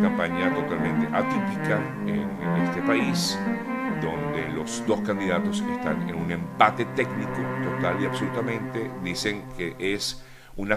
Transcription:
cello
0.08 B3
0.29 C4
0.50 D3
0.74 D#2
0.96 A#3
1.16 C4
1.37 G3
1.57 D#3
1.77 C3
1.96 G#2
2.18 G2
2.39 F2
2.59 C4
2.80 C#4
3.03 F3
3.24 G2
3.46 A#3
3.68 C4
3.91 D#3
4.14 D3
4.38 C3
4.62 A#2
4.86 G#2
5.10 G2
5.37 G#3
5.63 B3
5.91 F3
6.16 C2
6.36 G2 C3

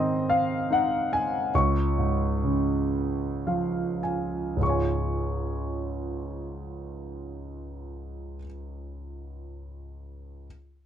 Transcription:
grand piano
Already playing: G#2 D#3 C4 C5 D#5
0.30 F5
0.71 D#4 F#5
1.13 G#5
1.55 C#2 C#6
1.98 G#2
2.44 C#3
3.47 F3 F5
4.03 G#5
4.57 C#2 G#2
4.61 G#3 F4 C#6
4.67 C#5 G#5

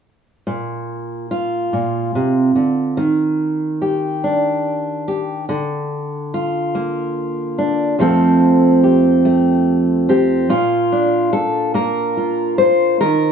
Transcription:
steel-string acoustic guitar
0.47 A#2
1.31 F4
1.73 A#2
2.15 C3
2.55 D3
2.97 D#3
3.82 G4
4.24 D4
5.08 G4
5.49 D3
6.34 F4
6.75 A#3
7.58 D4
7.99 F2 F3 A3 C4 A4
8.84 G4
9.25 A3
10.09 C4 G4
10.49 A#2 F4
10.92 D4
11.33 A4
11.74 A#3 A#4
12.17 F4
12.58 C5
13.01 D#3 A#4

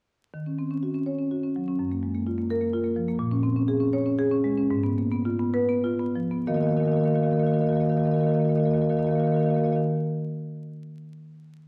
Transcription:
marimba
0.34 D#3
0.46 C#4
0.59 C4
0.71 C#4
0.83 F#4
0.95 C#4
1.06 C#5
1.19 C#4
1.31 F#4
1.44 C#4
1.56 F#3
1.68 C#4
1.79 F#2
1.91 A#3
2.03 G#3
2.14 A#3
2.26 F4
2.38 A#3
2.50 A#4
2.61 A#3
2.73 F4
2.84 A#3
2.96 F3
3.08 A#3
3.19 A#2
3.31 C#4
3.43 C4
3.56 C#4
3.68 G#4
3.80 C#4
3.93 C#5
4.06 C#4
4.19 G#4
4.31 C#4
4.44 G#3
4.58 C#4
4.70 G#2
4.83 B3
4.98 A#3
5.11 B3
5.25 F4
5.39 B3
5.54 B4
5.69 B3
5.84 F4
5.99 B3
6.15 F3
6.31 B3
6.47 D#3 A#3 F#4 A#4 D#5 F5
6.54 D#3 A#3 F#4 A#4 D#5 F5
6.60 A#3 F#4 A#4 D#5 F5
6.67 D#3 F#4 A#4 D#5 F5
6.72 A#3 F5
6.77 D#3 A#3 F#4 A#4 D#5 F5
6.83 F#4 A#4 D#5 F5
6.87 D#3 A#3 A#4
6.92 F#4 D#5 F5
6.96 D#3 A#3 A#4 D#5 F5
7.01 F#4 A#4
7.05 D#3 A#3 F#4 D#5 F5
7.11 A#3 A#4 D#5 F5
7.15 D#3 F#4 A#4
7.20 A#3 F#4 D#5 F5
7.25 D#3 A#4 F5
7.30 D#3 A#3 F#4 A#4 D#5 F5
7.37 A#3 F#4 A#4 D#5 F5
7.43 D#3 F#4 A#4 D#5 F5
7.48 A#3 D#5
7.53 D#3 A#3 F#4 A#4 F5
7.59 D#3 F#4 A#4 D#5 F5
7.64 A#3 D#5 F5
7.68 D#3 F#4 A#4
7.72 A#3 A#4 D#5 F5
7.77 D#3 A#3 F#4 F5
7.81 F#4 A#4 D#5
7.87 D#3 A#3 A#4 D#5 F5
7.92 F#4 F5
7.96 D#3 A#3 F#4 A#4 D#5 F5
8.03 D#3 A#3 F#4 A#4 D#5 F5
8.11 A#3 F#4 A#4 D#5 F5
8.16 D#3 A#4 D#5
8.21 A#3 F#4 F5
8.25 D#3 F#4 A#4 D#5 F5
8.32 D#3 A#3 A#4 D#5 F5
8.37 A#3 F#4 D#5
8.41 D#3 F#4 A#4 F5
8.48 A#3 A#4 D#5 F5
8.52 D#3 F#4 D#5 F5
8.57 A#3 F#4 A#4
8.62 D#3 A#3 A#4 D#5 F5
8.67 F#4 D#5 F5
8.73 D#3 A#3 F#4 A#4 F5
8.78 F#4 A#4 D#5
8.82 D#3 A#3 D#5 F5
8.89 D#3 A#3 F#4 A#4 D#5 F5
8.96 D#3 A#3 F#4 A#4 D#5 F5
9.03 A#3 F#4 A#4 D#5 F5
9.08 D#3 A#4 F5
9.12 A#3 F#4 D#5
9.17 D#3 F#4 A#4 D#5 F5
9.23 D#3 A#3 F#4 A#4 D#5 F5
9.30 A#3 F#4 A#4 F5
9.35 D#3 A#4 D#5 F5
9.41 A#3 F#4 D#5 F5
9.46 D#3 A#3 F#4 A#4
9.50 A#4 D#5 F5
9.56 D#3 A#3 F#4 D#5 F5
9.61 A#3 A#4 D#5 F5
9.66 D#3 F#4 A#4
9.70 A#3 F#4 D#5 F5
9.75 D#3 A#4 F5

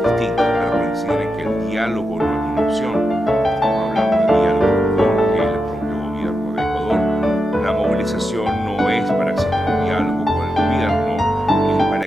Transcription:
grand piano
0.04 A#1 F4 A#4 D5
0.38 A#3 D4 A#4 D5 G5
0.55 F5
0.72 F3 A#3 D4 F4 A#4 D5
1.08 A1 A4 D5
1.45 A3 E4 A4 C#5
1.84 E3 A3 E4
2.20 D2 D4 F4 A4
2.57 A3 D4 A4 E5
2.93 F3 A3 D4 F4 A4 D5
3.10 F5
3.27 C#2 A4 C#5 E5
3.45 G5
3.62 A3 E4 C#5 E5 A5
3.96 G3 A3 E4 C#5 E5 G5
4.12 E5
4.28 D2 F3 A3 D4 A4 D5 F5
4.61 G1 G3 A#3 D4 G4 A#4 D5
4.98 A1 G3 A3 E4 G4 A4 C#5
5.18 A4
5.39 D2 F4 A4 D5
5.81 A3 D4
6.22 F3 A3 D4
6.58 D2 F#5
6.90 F#3 A3 D4 E5
7.23 F#3 A3 D4 D5
7.53 D2 B4
7.68 E5
7.84 F#3 A3 B3 D5
8.17 F#3 A3 B3
8.46 G1 G5
8.79 D3 G3 B3 F#5
9.09 D3 G3 B3 E5
9.38 F#1 D5
9.52 G5
9.67 D3 A3 D4 F#5
9.99 D3 A3 D4
10.27 F1 A5
10.56 D3 A3 D4 G5
10.89 D3 A3 D4 F5
11.19 G1 A#5
11.48 D3 G3 E4 A5
11.79 D3 G3 E4 G5

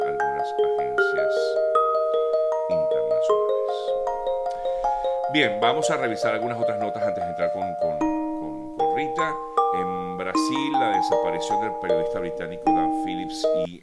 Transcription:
music box
Already playing: F4 G#4 F6
0.01 F5
0.20 G#5 G6
0.39 F5
0.59 G#4
0.79 F5
0.98 G4 F6
1.18 D#5
1.37 A#4
1.56 D#5
1.75 A#4 D#6
1.95 D#5
2.14 A#4
2.33 D#5
2.52 A#5
2.71 D#5
2.91 A#4
3.11 D#5
3.29 G#4 C6
3.49 C5
3.69 F5
3.88 C5
4.07 F5 A#5
4.27 C5
4.46 F5
4.65 C5
4.84 F5 G#5
5.04 C5
5.24 F5
5.43 C5
5.62 A#4 F5
5.83 D5
6.02 F5
6.22 D5
6.42 F5
6.62 D5
6.81 F5
7.02 D5
7.21 F5
7.42 D5
7.62 F5
7.82 D5
8.01 D#4 A#5
8.79 A#4 G5
9.19 C6
9.57 A#4 G5 D6
10.35 D#4 C6
10.55 A#5
10.74 G5
10.94 G#5
11.12 A#4 D5 A#5
11.50 G#5
11.89 A#4 D5
12.67 D#4 G5
13.44 A#4 D#5

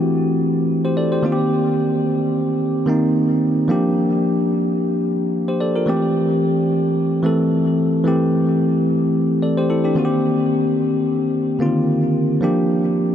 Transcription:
tine electric piano
Already playing: E3 A3 C4 E4 F#4 G4
0.85 G4 C5
0.97 A4 D5
1.12 G4 C5
1.23 D#3 A#3 C4 F4
1.32 G4
2.86 D#3 A#3 C4 D#4
3.68 F3 A#3 D4 G4
5.48 G4 C5
5.60 A4 D5
5.76 F4 A#4
5.86 E3 A3 C4 G4
7.23 E3 A3 C4 A4
8.04 E3 A3 C4 G4
9.42 A4 D5
9.57 G4 C5
9.70 E4 A4
9.85 D4 G4
9.95 D#3 A#3 C4 F#4
10.05 G4
11.59 D3 A#3 C4 F4
11.65 D#3
12.41 F3 A#3 D4 G4

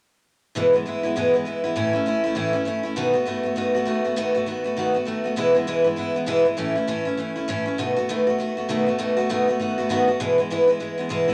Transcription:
steel-string acoustic guitar
0.55 E2 B2 E3 G#3 B3 E4
0.73 E3 G#3 B3 E4
0.86 E3 G#3 B3 E4
1.03 E3 G#3 B3 E4
1.16 E2 B2 E3 G#3 B3 E4
1.34 E3 G#3 B3 E4
1.45 E3 G#3 B3 E4
1.64 E3 G#3 B3 E4
1.76 A2 E3 A3 C#4 E4
1.93 A3 C#4 E4
2.06 E3 A3 C#4 E4
2.24 A3 C#4 E4
2.35 A2 E3 A3 C#4 E4
2.53 A3 C#4 E4
2.65 E3 A3 C#4 E4
2.83 A3 C#4 E4
2.96 B2 D#3 A3 B3 F#4
3.14 A3 B3 F#4
3.26 D#3 A3 B3 F#4
3.43 A3 B3 F#4
3.56 B2 D#3 A3 B3 F#4
3.75 A3 B3 F#4
3.85 D#3 A3 B3 F#4
4.05 A3 B3 F#4
4.16 B2 D#3 A3 B3 F#4
4.35 A3 B3 F#4
4.46 D#3 A3 B3 F#4
4.64 A3 B3 F#4
4.77 B2 D#3 A3 B3 F#4
4.94 A3 B3 F#4
5.05 D#3 A3 B3 F#4
5.24 A3 B3 F#4
5.36 E2 B2 E3 G#3 B3 E4
5.55 E3 G#3 B3 E4
5.67 E2 B2 E3 G#3 B3 E4
5.84 E3 G#3 B3 E4
5.96 E3 G#3 B3 E4
6.14 E3 G#3 B3 E4
6.26 E2 B2 E3 G#3 B3 E4
6.45 E3 G#3 B3 E4
6.57 A2 E3 A3 C#4 E4
6.75 A3 C#4 E4
6.87 A2 E3 A3 C#4 E4
7.05 A3 C#4 E4
7.17 E3 A3 C#4 E4
7.36 A3 C#4 E4
7.48 A2 E3 A3 C#4 E4
7.66 A3 C#4 E4
7.78 B2 D#3 A3 B3 F#4
7.97 A3 B3 F#4
8.09 B2 D#3 A3 B3 F#4
8.27 A3 B3 F#4
8.38 D#3 A3 B3 F#4
8.57 A3 B3 F#4
8.69 B2 D#3 A3 B3 F#4
8.86 A3 B3 F#4
8.99 B2 D#3 A3 B3 F#4
9.17 A3 B3 F#4
9.29 B2 D#3 A3 B3 F#4
9.48 A3 B3 F#4
9.60 D#3 A3 B3 F#4
9.78 A3 B3 F#4
9.89 B2 D#3 A3 B3 F#4
10.08 A3 B3 F#4
10.20 E2 B2 E3 G#3 B3 E4
10.38 E3 G#3 B3 E4
10.50 E2 B2 E3 G#3 B3 E4
10.68 G#3 B3 E4
10.80 E3 G#3 B3 E4
10.98 E3 G#3 B3 E4
11.09 E2 B2 E3 G#3 B3 E4
11.28 G#3 B3 E4

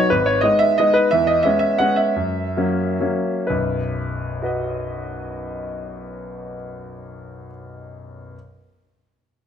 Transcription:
grand piano
Already playing: C#5
0.10 G#1 B4
0.26 C#5
0.41 G#3 B3 D#4 D#5
0.59 E5
0.78 G#3 B3 D#4 D#5
0.94 B4
1.11 E2 E5
1.27 D#5
1.43 G#3 B3 C#4 E5
1.59 E5
1.78 G#3 B3 C#4 F#5
1.96 E5
2.16 F#2
2.57 F#3 A#3 C#4
3.00 F#3 A#3 C#4
3.47 B1 F#2 B4
4.42 F#4 B4 D#5

